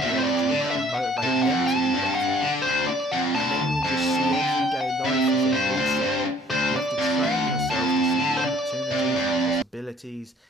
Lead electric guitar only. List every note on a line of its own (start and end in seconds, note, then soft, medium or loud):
0.00 0.18 E5 medium
0.18 0.26 C5 medium
0.23 0.69 D5 loud
0.71 0.97 E5 loud
0.94 1.17 F#5 loud
1.18 1.42 A5 medium
1.43 1.66 F#5 medium
1.67 2.13 A5 loud
2.15 2.50 F#5 medium
2.62 2.86 C5 medium
2.87 3.13 D5 medium
3.12 3.18 F#5 medium
3.35 3.82 A5 medium
3.83 4.32 A5 loud
4.33 4.80 G5 loud
4.81 5.06 F#5 medium
5.06 5.28 E5 medium
5.29 5.54 D5 medium
5.52 6.21 C5 medium
6.50 6.73 C5 medium
6.76 7.20 D5 medium
7.23 7.67 F#5 loud
7.70 8.37 A5 loud
8.37 8.43 C5 medium
8.44 9.62 D5 medium